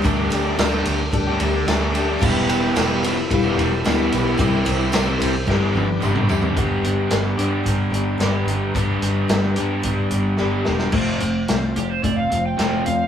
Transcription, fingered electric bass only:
X:1
M:4/4
L:1/8
Q:1/4=110
K:G
V:1 name="Fingered electric bass" clef=bass
D,, D,, D,, D,, D,, D,, D,,2 | E,,,2 E,,,2 E,,, E,,, D,, B,,, | C,, C,, C,, C,, G,,, G,,, G,,,2 | G,,, G,,, G,,, G,, G,,, G,,, G,,, G,,, |
G,,, G,,, G,,, G,, G,,, G,,, G,,, E,,, | [K:Flyd] F,,, F,,, C,, F,,, F,,, F,,, F,,, F,, |]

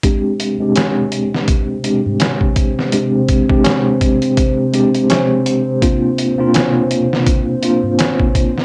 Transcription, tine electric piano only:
X:1
M:4/4
L:1/16
Q:"Swing 16ths" 1/4=83
K:Ablyd
V:1 name="Tine electric piano"
[A,CDG]3 [A,CDG]6- [A,CDG] [A,CDG]6 | [A,CDG]3 [A,CDG]6- [A,CDG] [A,CDG]6 | [B,CDF]3 [B,CDF]6- [B,CDF] [B,CDF]6 |]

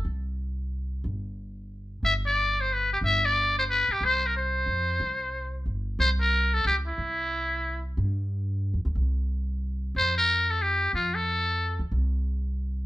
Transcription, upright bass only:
X:1
M:3/4
L:1/8
Q:"Swing" 1/4=182
K:Cmix
V:1 name="Upright bass" clef=bass
C,,6 | G,,,6 | G,,,6 | G,,,4- G,,, z |
C,,4 F,,2 | C,,4 G,,,2 | C,,4 _D,,2 | C,,6 |
G,,4- (3G,, E,, D,, | C,,6 | F,,6 | F,,4- F,, _D,, |
C,,6 |]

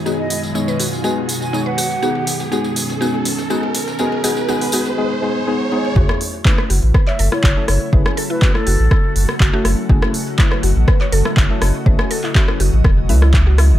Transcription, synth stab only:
X:1
M:4/4
L:1/16
Q:1/4=122
K:F#dor
V:1 name="Synth stab"
[G,B,DG]2 z2 [G,B,Dc]2 z2 [G,B,DG]2 z2 [G,B,Dc]2 z2 | [G,B,DG]2 z2 [G,B,DG]2 z2 [G,B,DG]2 z2 [G,B,DG]2 z2 | [G,B,DG]2 [G,B,DG]2 [G,B,DG]2 [G,B,DG]2 [G,B,DG]2 [G,B,DG]2 [G,B,DG]2 [G,B,DG]2 | [A,CEG]2 z2 [A,CEB]2 z6 z [A,CEA]3 |
[A,CEG]2 z2 [A,CEB]2 z6 z [A,CEA]3 | [A,CEG]2 z2 [A,CEB]2 z6 z [A,CEA]3 | [A,CEG]2 z2 [A,CEB]2 z4 [A,CEB] z4 z |]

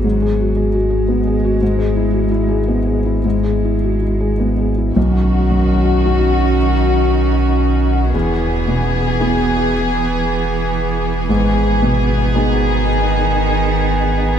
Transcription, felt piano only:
X:1
M:3/4
L:1/8
Q:1/4=114
K:Elyd
V:1 name="Felt piano"
(3[G,,F] G F (3G F G (3B, G F | (3G,, G E (3F E G (3B, G E | (3G,, G E (3F E G (3B, G E | B,,,2 F,,2 [CDF]2- |
[CDF]6 | E,,2 B,,2 [B,EG]2- | [B,EG]6 | G,,2 B,,2 [B,DG]2- |
[B,DG]6 |]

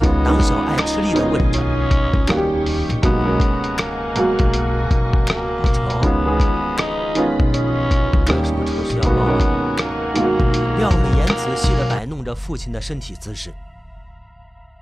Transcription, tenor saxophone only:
X:1
M:4/4
L:1/8
Q:"Swing 16ths" 1/4=80
K:G#dor
V:1 name="Tenor saxophone"
B,2 D z C3 z | B,2 A,4 A,2 | B,2 D z C3 z | B,2 A,4 A,2 |]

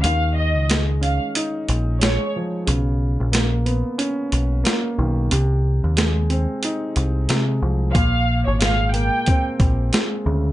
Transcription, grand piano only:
X:1
M:4/4
L:1/8
Q:"Swing 16ths" 1/4=91
K:Ebmix
V:1 name="Grand piano" clef=bass
E,2 A, D E2 A, F, | ^C,2 ^A, =B, ^C2 A, ^D, | C,2 A, C E2 A, F, | B,,2 A, B, C2 A, D, |]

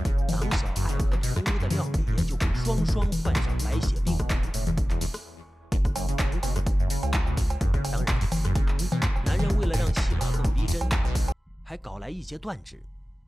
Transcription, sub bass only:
X:1
M:4/4
L:1/16
Q:"Swing 16ths" 1/4=127
K:F#m
V:1 name="Sub bass" clef=bass
F,,,4 E,,, z F,,,4- F,,, z3 F,, z | E,,,4 D,,, z E,,,4- E,,, B,,,4- B,,, | E,,,4 D,,, z E,,,4- E,,, z4 z | F,,,4 E,,, z F,,,4- F,,, C,,4- C,, |
F,,,4 E,,, z F,,,4- F,,, z2 E,,, F,, F,,, | E,,,4 D,,, z E,,,4- E,,, B,,,4- B,,, |]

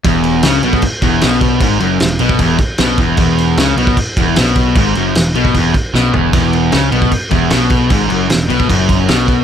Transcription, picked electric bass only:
X:1
M:4/4
L:1/8
Q:1/4=153
K:E
V:1 name="Picked electric bass" clef=bass
E,,,2 C,, B,,, z E,,, B,,,2 | G,,, F,,, E,,, B,,, E,,, z B,,, E,,, | E,,,2 C,, B,,, z E,,, B,,,2 | G,,, F,,, E,,, B,,, E,,, z B,,, E,,, |
E,,,2 C,, B,,, z E,,, B,,,2 | G,,, F,,, E,,, B,,, F,,,2 B,,,2 |]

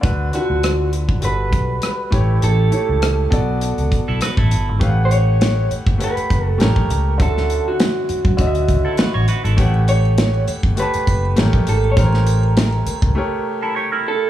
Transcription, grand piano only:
X:1
M:4/4
L:1/16
Q:"Swing 16ths" 1/4=101
K:Amix
V:1 name="Grand piano"
[D,DFB]2 [D,D=F^FB]6 [G,FAB]6 [A,EGc]2- | [A,EGc]2 [A,EGc]4 [B,FAd]6- [B,FAd] z3 | [A,GBc=f^f]6- [A,GBc=f^f] z [A,GBcf]4 [A,G_Bc]4 | [D,CFe]6- [D,CFe] z [D,CF_e=e]6- [D,CF_e=e] z |
[A,GBcf]6- [A,GBcf] z [A,GBca]4 [A,G_Bc]4 | [A,G_B=c^c]6- [A,GB=c^c] z [A,GBc]6- [A,GBc] z |]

